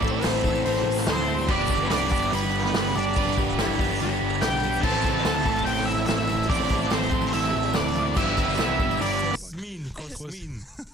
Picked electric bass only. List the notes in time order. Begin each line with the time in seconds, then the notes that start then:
0.02 A1
0.24 A1
0.44 A1
0.66 A1
0.87 A1
1.07 D2
1.49 G1
1.70 G1
1.92 C2
2.12 G1
2.33 G1
2.75 G1
2.96 G1
3.17 G1
3.38 G1
3.60 G1
3.79 G1
4.02 G1
4.22 G1
4.42 B1
4.83 A1
5.05 A1
5.25 D2
5.46 A1
5.67 A1
6.08 A1
6.30 A1
6.50 A1
6.70 A1
6.92 A1
7.12 A1
7.34 A1
7.55 A1
7.75 D2
8.16 G1
8.38 G1
8.58 C2
8.79 G1
9.01 G1